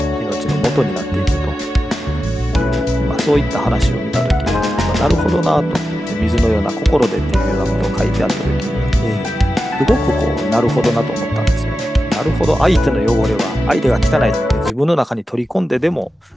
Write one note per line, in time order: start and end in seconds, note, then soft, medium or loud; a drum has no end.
0.00 0.12 D2 loud
0.00 2.53 D3 medium
0.00 2.18 A3 medium
0.00 2.19 D4 medium
0.00 2.19 F#4 medium
0.00 2.52 F#4 medium
0.00 2.19 C#5 medium
0.00 2.53 C#5 medium
0.00 closed hi-hat medium
0.00 muted conga soft
0.32 closed hi-hat medium
0.48 0.59 D3 medium
0.48 snare soft
0.48 high conga medium
0.63 0.85 D3 loud
0.63 snare loud
0.63 closed hi-hat loud
0.80 high conga medium
0.96 closed hi-hat medium
0.96 low conga medium
1.11 1.22 F#2 medium
1.27 1.49 D2 medium
1.27 kick loud
1.27 closed hi-hat medium
1.44 muted conga soft
1.59 snare soft
1.59 closed hi-hat medium
1.75 kick loud
1.91 snare loud
1.91 closed hi-hat medium
2.07 2.18 D2 medium
2.07 muted conga soft
2.07 high conga medium
2.22 2.34 A1 medium
2.22 open hi-hat medium
2.22 low conga medium
2.38 2.50 A#1 medium
2.53 2.77 B1 loud
2.53 4.45 C#3 medium
2.53 4.42 A3 medium
2.53 4.44 A3 medium
2.53 4.42 C#4 medium
2.53 4.44 E4 medium
2.53 4.43 E4 medium
2.53 4.43 B4 medium
2.53 kick loud
2.53 closed hi-hat medium
2.72 snare soft
2.87 3.09 B1 medium
2.87 closed hi-hat medium
3.03 high conga medium
3.19 snare loud
3.19 closed hi-hat loud
3.34 3.45 B1 medium
3.34 muted conga soft
3.34 high conga medium
3.51 closed hi-hat medium
3.51 low conga medium
3.66 3.77 B1 medium
3.82 3.93 B2 loud
3.82 kick loud
3.82 closed hi-hat medium
3.82 muted conga soft
3.82 low conga medium
3.99 muted conga soft
4.13 4.25 B2 loud
4.13 4.30 E5 medium
4.13 snare soft
4.13 closed hi-hat medium
4.30 4.41 C#2 medium
4.30 4.46 F#5 medium
4.30 kick loud
4.46 4.57 F1 loud
4.46 5.10 D#3 medium
4.46 5.10 G#3 medium
4.46 5.10 D#4 medium
4.46 5.10 F4 medium
4.46 5.11 F4 medium
4.46 4.54 A#4 medium
4.46 4.76 G#5 medium
4.46 snare medium
4.54 5.14 C5 medium
4.62 snare medium
4.62 high conga medium
4.78 4.94 F1 loud
4.78 5.08 A#5 medium
4.78 snare medium
4.78 high conga medium
4.78 low conga medium
4.94 5.05 D#1 medium
4.94 snare medium
5.09 5.33 E2 loud
5.09 7.32 D3 medium
5.09 9.85 E3 medium
5.09 7.29 G3 medium
5.09 7.29 D4 medium
5.09 7.31 E4 medium
5.09 7.30 E4 medium
5.09 5.18 A#4 medium
5.09 kick loud
5.09 closed hi-hat medium
5.18 7.33 B4 medium
5.27 snare soft
5.27 muted conga soft
5.43 closed hi-hat medium
5.57 5.68 E3 loud
5.57 high conga medium
5.73 5.96 E3 loud
5.73 snare loud
5.73 closed hi-hat loud
5.91 muted conga soft
5.91 high conga medium
6.07 closed hi-hat medium
6.07 low conga medium
6.21 6.32 E2 medium
6.38 6.60 E2 loud
6.38 kick loud
6.38 closed hi-hat medium
6.69 closed hi-hat medium
6.86 kick loud
7.02 snare loud
7.02 closed hi-hat medium
7.17 7.28 D2 medium
7.17 high conga medium
7.33 7.49 A1 loud
7.33 9.86 C#3 medium
7.33 9.85 F#3 medium
7.33 9.84 G3 medium
7.33 9.86 B3 medium
7.33 7.40 C4 medium
7.33 12.71 E4 medium
7.33 9.85 B4 medium
7.33 kick loud
7.33 open hi-hat medium
7.33 low conga medium
7.39 9.87 C#4 medium
7.49 7.60 G#1 loud
7.64 7.87 A1 loud
7.64 closed hi-hat medium
7.81 snare soft
7.81 muted conga soft
7.97 8.19 A1 loud
7.97 closed hi-hat medium
8.13 snare soft
8.13 high conga medium
8.29 snare loud
8.29 closed hi-hat loud
8.29 muted conga soft
8.44 8.56 C#2 medium
8.44 muted conga soft
8.44 high conga medium
8.62 closed hi-hat medium
8.62 low conga medium
8.76 8.87 B1 medium
8.93 9.15 A2 medium
8.93 kick loud
8.93 closed hi-hat medium
9.09 muted conga soft
9.25 9.54 G5 medium
9.25 snare soft
9.25 closed hi-hat medium
9.40 9.52 F#2 medium
9.40 kick loud
9.57 9.72 F#5 medium
9.57 snare loud
9.57 closed hi-hat medium
9.72 10.17 A5 medium
9.72 high conga medium
9.87 10.32 D2 loud
9.87 12.73 D3 medium
9.87 12.39 A3 medium
9.87 12.39 D4 medium
9.87 12.39 F#4 medium
9.87 12.40 C#5 medium
9.87 12.73 C#5 medium
9.87 kick loud
9.87 open hi-hat medium
9.87 low conga medium
10.20 closed hi-hat medium
10.20 muted conga soft
10.36 snare soft
10.36 muted conga soft
10.52 closed hi-hat medium
10.67 10.78 D3 medium
10.67 snare soft
10.67 high conga medium
10.83 11.05 D3 loud
10.83 snare loud
10.83 closed hi-hat loud
10.99 muted conga soft
10.99 high conga medium
11.16 closed hi-hat medium
11.16 low conga medium
11.31 11.42 A2 medium
11.47 11.69 A1 loud
11.47 kick loud
11.47 closed hi-hat medium
11.63 muted conga soft
11.79 snare soft
11.79 closed hi-hat medium
11.95 kick loud
12.12 snare loud
12.12 closed hi-hat medium
12.27 12.38 A1 medium
12.27 high conga medium
12.42 12.54 A1 medium
12.42 open hi-hat medium
12.42 low conga medium
12.59 12.75 A#1 medium
12.74 12.97 B1 loud
12.74 14.64 C#3 medium
12.74 14.61 A3 medium
12.74 14.64 A3 medium
12.74 14.62 C#4 medium
12.74 14.64 E4 medium
12.74 14.63 E4 medium
12.74 14.01 B4 medium
12.74 kick loud
12.74 closed hi-hat medium
13.07 13.29 B1 loud
13.07 closed hi-hat medium
13.23 snare soft
13.23 high conga medium
13.39 snare loud
13.39 closed hi-hat loud
13.55 13.66 B1 medium
13.55 muted conga soft
13.55 high conga medium
13.71 closed hi-hat medium
13.71 low conga medium
13.86 13.97 B1 medium
14.02 14.14 B2 loud
14.02 14.16 C#5 medium
14.02 14.18 E5 medium
14.02 kick loud
14.02 closed hi-hat medium
14.17 14.29 B1 medium
14.17 14.33 A4 medium
14.17 14.33 C#5 medium
14.33 14.49 B4 medium
14.33 closed hi-hat medium
14.49 14.61 C#2 medium
14.49 14.70 F#4 medium
14.49 14.70 A4 medium
14.49 kick loud
14.65 14.70 F1 loud
14.65 14.70 D#3 medium
14.65 14.70 G#3 medium
14.65 14.70 D#4 medium
14.65 14.70 F4 medium
14.65 14.70 C5 medium
14.65 snare medium